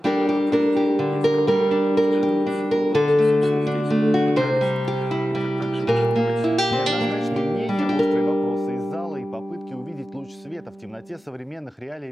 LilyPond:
\new Staff \with { instrumentName = "Nylon-string guitar" } { \time 3/4 \key g \dorian \tempo 4 = 120 << { <d' g' bes'>8 g'8 bes'8 g'4 bes'8 | bes'4 bes'8 g'4 bes'8 | a'4 fis'8 d'4 fis'8 | c''4 g'8 e'4 g'8 |
bes'4 e'16 g'16 c'16 d'8. g'8 | <d' g' bes'>2.~ | <d' g' bes'>2. | } \\ { g4 d'4 d4 | g8 d'4. d'4 | d8 a4. a4 | c8 g4. g4 |
bes,8 bes4. bes4 | g2.~ | g2. | } >> }